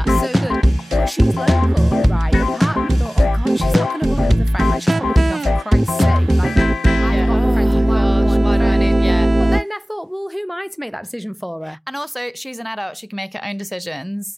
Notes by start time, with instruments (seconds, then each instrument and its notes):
0.06 analog synth bass A1, tonewheel organ A3 C4 G4, clean electric guitar C4 E4 G4 C5, open hi-hat, ride bell, high conga
0.21 tonewheel organ C4 G4
0.34 tonewheel organ A2 E3, muted clean electric guitar stroke, snare, clap, hi-hat pedal, ride bell, muted conga, high conga
0.49 analog synth bass C2, tonewheel organ A3 C4 G4, clean electric guitar C4 E4 G4 C5
0.63 analog synth bass C2, tonewheel organ C4 G4, kick, open hi-hat, ride bell, high conga, low conga
0.79 muted clean electric guitar stroke
0.91 analog synth bass A1, clean electric guitar C4 E4 G4 D5, hi-hat pedal, ride bell, muted conga
1.18 analog synth bass A2, tonewheel organ A3 C4 G4, muted clean electric guitar stroke, kick, open hi-hat, ride bell
1.34 clean electric guitar C4 E4 G4 C5, high conga
1.48 analog synth bass E2, clean electric guitar C4 E4 G4 C5, snare, clap, hi-hat pedal, ride bell
1.62 tonewheel organ A3 C4 G4, ride bell
1.76 analog synth bass D2, tonewheel organ A2 E3, muted clean electric guitar stroke, open hi-hat, ride bell, muted conga, high conga
1.91 tonewheel organ A3 C4 G4, clean electric guitar C4 E4 G4 D5, low conga
2.04 analog synth bass A1, tonewheel organ A2 E3, kick, hi-hat pedal, ride bell, muted conga, low conga
2.21 ride bell
2.32 analog synth bass A1, tonewheel organ A3 C4 G4, clean electric guitar C4 E4 G4 C5, kick, open hi-hat, ride bell, high conga
2.48 tonewheel organ C4 G4
2.61 tonewheel organ A2 E3, muted clean electric guitar stroke, snare, clap, hi-hat pedal, ride bell, muted conga, high conga
2.75 analog synth bass C2, tonewheel organ A3 C4 G4, clean electric guitar C4 E4 G4 C5
2.89 analog synth bass C2, tonewheel organ C4 G4, open hi-hat, ride bell, muted conga, high conga, low conga
3.05 muted clean electric guitar stroke
3.16 analog synth bass A1, clean electric guitar C4 E4 G4 D5, kick, hi-hat pedal, ride bell, muted conga
3.45 tonewheel organ A3 C4 G4, muted clean electric guitar stroke, open hi-hat, ride bell, muted conga
3.60 analog synth bass G1, clean electric guitar C4 E4 G4 C5, high conga
3.73 tonewheel organ A2 E3, clean electric guitar C4 E4 G4 C5, snare, clap, hi-hat pedal, ride bell, muted conga
3.90 ride bell
4.02 analog synth bass E1, tonewheel organ A3 C4 G4, muted clean electric guitar stroke, open hi-hat, ride bell, muted conga, high conga
4.17 analog synth bass G1, tonewheel organ C4 G4, clean electric guitar C4 E4 G4 D5, low conga
4.29 analog synth bass A1, tonewheel organ A2 E3, kick, hi-hat pedal, ride bell, low conga
4.47 ride bell
4.59 analog synth bass A1, tonewheel organ A3 C4 G4, clean electric guitar C4 E4 G4 C5, open hi-hat, ride bell, muted conga, high conga
4.74 tonewheel organ C4 G4
4.88 tonewheel organ A2 E3, baritone saxophone E4, muted clean electric guitar stroke, snare, clap, hi-hat pedal, ride bell, high conga
5.02 analog synth bass C2, tonewheel organ A3 C4 G4, clean electric guitar C4 E4 G4 C5
5.15 analog synth bass C2, tonewheel organ C4 G4, baritone saxophone E4, kick, open hi-hat, ride bell, muted conga, high conga, low conga
5.33 muted clean electric guitar stroke
5.43 analog synth bass A1, clean electric guitar C4 E4 G4 D5, hi-hat pedal, ride bell
5.71 analog synth bass A2, tonewheel organ A3 C4 G4, muted clean electric guitar stroke, kick, open hi-hat, ride bell, muted conga
5.88 clean electric guitar C4 E4 G4 C5, high conga
6.00 analog synth bass E2, tonewheel organ A2 E3, clean electric guitar C4 E4 G4 C5, snare, clap, hi-hat pedal, ride bell, muted conga
6.16 ride bell
6.28 analog synth bass D2, tonewheel organ A3 C4 G4, muted clean electric guitar stroke, open hi-hat, ride bell, muted conga, high conga
6.43 tonewheel organ C4 G4, clean electric guitar C4 E4 G4 D5, low conga
6.56 analog synth bass A1, tonewheel organ A3 C4 G4, clean electric guitar C4 E4 G4, baritone saxophone E4, kick, snare, high conga
6.61 clean electric guitar C5
6.84 analog synth bass A1, tonewheel organ A3 C4 G4, clean electric guitar C4 E4, baritone saxophone E4, kick, crash, high conga
6.88 clean electric guitar G4 C5